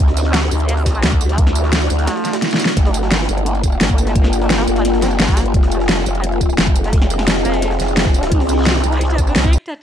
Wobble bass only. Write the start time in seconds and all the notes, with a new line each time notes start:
0.00 D2
0.51 D2
1.03 D2
1.38 D2
1.90 D2
2.77 G1
3.29 G1
3.81 G1
4.16 G1
4.68 G1
5.20 G1
5.54 F1
6.06 F1
6.58 F1
6.93 F1
7.45 F1
7.80 F1
8.32 C2
8.84 C2
9.36 C2